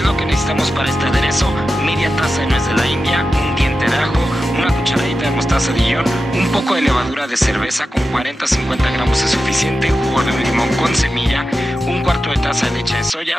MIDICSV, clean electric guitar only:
0, 0, Header, 1, 2, 480
1, 0, Start_track
1, 0, Key_signature, -4, "minor"
1, 0, Tempo, 546946
1, 43, Time_signature, 4, 2, 24, 8
1, 11496, End_track
2, 0, Start_track
2, 0, Title_t, "Clean electric guitar"
2, 0, Program_c, 0, 27
2, 48, Note_on_c, 0, 70, 92
2, 52, Note_on_c, 0, 65, 74
2, 282, Note_off_c, 0, 70, 0
2, 283, Note_off_c, 0, 65, 0
2, 286, Note_on_c, 0, 68, 90
2, 293, Note_on_c, 0, 65, 68
2, 520, Note_off_c, 0, 68, 0
2, 521, Note_off_c, 0, 65, 0
2, 524, Note_on_c, 0, 70, 81
2, 532, Note_on_c, 0, 65, 63
2, 760, Note_off_c, 0, 70, 0
2, 761, Note_off_c, 0, 65, 0
2, 764, Note_on_c, 0, 68, 77
2, 772, Note_on_c, 0, 65, 61
2, 993, Note_off_c, 0, 68, 0
2, 1002, Note_off_c, 0, 65, 0
2, 1003, Note_on_c, 0, 68, 85
2, 1012, Note_on_c, 0, 65, 73
2, 1242, Note_off_c, 0, 68, 0
2, 1245, Note_on_c, 0, 72, 79
2, 1246, Note_off_c, 0, 65, 0
2, 1257, Note_on_c, 0, 68, 59
2, 1470, Note_off_c, 0, 68, 0
2, 1477, Note_off_c, 0, 72, 0
2, 1480, Note_on_c, 0, 68, 92
2, 1488, Note_on_c, 0, 65, 69
2, 1931, Note_off_c, 0, 68, 0
2, 1935, Note_off_c, 0, 65, 0
2, 1963, Note_on_c, 0, 70, 101
2, 1968, Note_on_c, 0, 65, 77
2, 2200, Note_off_c, 0, 65, 0
2, 2202, Note_off_c, 0, 70, 0
2, 2205, Note_on_c, 0, 68, 85
2, 2210, Note_on_c, 0, 65, 73
2, 2442, Note_off_c, 0, 68, 0
2, 2445, Note_off_c, 0, 65, 0
2, 2447, Note_on_c, 0, 70, 84
2, 2454, Note_on_c, 0, 65, 67
2, 2680, Note_off_c, 0, 65, 0
2, 2683, Note_off_c, 0, 70, 0
2, 2687, Note_on_c, 0, 68, 85
2, 2691, Note_on_c, 0, 65, 66
2, 2915, Note_off_c, 0, 68, 0
2, 2922, Note_off_c, 0, 65, 0
2, 2926, Note_on_c, 0, 68, 84
2, 2933, Note_on_c, 0, 65, 65
2, 3157, Note_off_c, 0, 68, 0
2, 3160, Note_on_c, 0, 72, 87
2, 3166, Note_off_c, 0, 65, 0
2, 3170, Note_on_c, 0, 68, 63
2, 3400, Note_off_c, 0, 72, 0
2, 3403, Note_on_c, 0, 70, 91
2, 3404, Note_off_c, 0, 68, 0
2, 3413, Note_on_c, 0, 65, 67
2, 3852, Note_off_c, 0, 70, 0
2, 3857, Note_off_c, 0, 65, 0
2, 3882, Note_on_c, 0, 70, 93
2, 3888, Note_on_c, 0, 65, 80
2, 4114, Note_off_c, 0, 65, 0
2, 4119, Note_on_c, 0, 68, 95
2, 4120, Note_off_c, 0, 70, 0
2, 4124, Note_on_c, 0, 65, 68
2, 4353, Note_off_c, 0, 68, 0
2, 4354, Note_off_c, 0, 65, 0
2, 4357, Note_on_c, 0, 70, 80
2, 4364, Note_on_c, 0, 65, 65
2, 4592, Note_off_c, 0, 70, 0
2, 4595, Note_off_c, 0, 65, 0
2, 4596, Note_on_c, 0, 68, 76
2, 4605, Note_on_c, 0, 65, 61
2, 4836, Note_off_c, 0, 65, 0
2, 4836, Note_off_c, 0, 68, 0
2, 4839, Note_on_c, 0, 70, 90
2, 4846, Note_on_c, 0, 65, 68
2, 5072, Note_off_c, 0, 70, 0
2, 5078, Note_on_c, 0, 73, 78
2, 5082, Note_off_c, 0, 65, 0
2, 5082, Note_on_c, 0, 70, 63
2, 5311, Note_off_c, 0, 70, 0
2, 5318, Note_off_c, 0, 73, 0
2, 5322, Note_on_c, 0, 70, 89
2, 5328, Note_on_c, 0, 65, 73
2, 5771, Note_off_c, 0, 70, 0
2, 5774, Note_off_c, 0, 65, 0
2, 7725, Note_on_c, 0, 72, 105
2, 7731, Note_on_c, 0, 67, 76
2, 7960, Note_off_c, 0, 67, 0
2, 7962, Note_off_c, 0, 72, 0
2, 7966, Note_on_c, 0, 70, 79
2, 7971, Note_on_c, 0, 67, 62
2, 8201, Note_off_c, 0, 67, 0
2, 8203, Note_off_c, 0, 70, 0
2, 8207, Note_on_c, 0, 72, 79
2, 8212, Note_on_c, 0, 67, 62
2, 8655, Note_off_c, 0, 72, 0
2, 8658, Note_off_c, 0, 67, 0
2, 8681, Note_on_c, 0, 67, 82
2, 8690, Note_on_c, 0, 64, 62
2, 8919, Note_off_c, 0, 67, 0
2, 8923, Note_on_c, 0, 65, 73
2, 8925, Note_off_c, 0, 64, 0
2, 8931, Note_on_c, 0, 61, 57
2, 9162, Note_off_c, 0, 65, 0
2, 9166, Note_off_c, 0, 61, 0
2, 9168, Note_on_c, 0, 64, 73
2, 9174, Note_on_c, 0, 60, 57
2, 9617, Note_off_c, 0, 64, 0
2, 9620, Note_off_c, 0, 60, 0
2, 9647, Note_on_c, 0, 70, 84
2, 9653, Note_on_c, 0, 65, 66
2, 9868, Note_off_c, 0, 65, 0
2, 9879, Note_on_c, 0, 65, 73
2, 9885, Note_off_c, 0, 70, 0
2, 9888, Note_on_c, 0, 61, 59
2, 10118, Note_off_c, 0, 65, 0
2, 10121, Note_on_c, 0, 67, 65
2, 10125, Note_off_c, 0, 61, 0
2, 10130, Note_on_c, 0, 60, 52
2, 10574, Note_off_c, 0, 67, 0
2, 10578, Note_off_c, 0, 60, 0
2, 10603, Note_on_c, 0, 68, 76
2, 10610, Note_on_c, 0, 65, 60
2, 10841, Note_off_c, 0, 68, 0
2, 10844, Note_off_c, 0, 65, 0
2, 10844, Note_on_c, 0, 67, 72
2, 10848, Note_on_c, 0, 63, 57
2, 11077, Note_off_c, 0, 67, 0
2, 11080, Note_on_c, 0, 70, 73
2, 11086, Note_off_c, 0, 63, 0
2, 11089, Note_on_c, 0, 65, 59
2, 11313, Note_off_c, 0, 65, 0
2, 11316, Note_off_c, 0, 70, 0
2, 11320, Note_on_c, 0, 68, 68
2, 11324, Note_on_c, 0, 65, 59
2, 11496, Note_off_c, 0, 65, 0
2, 11496, Note_off_c, 0, 68, 0
2, 11496, End_track
0, 0, End_of_file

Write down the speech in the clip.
es lo que necesitamos para este aderezo? Media taza de nuez de la India, un diente de ajo, una cucharadita de mostaza Dijon, un poco de levadura de cerveza, con 40-50 gramos es suficiente, jugo de un limón con semilla, un cuarto de taza de leche de soya,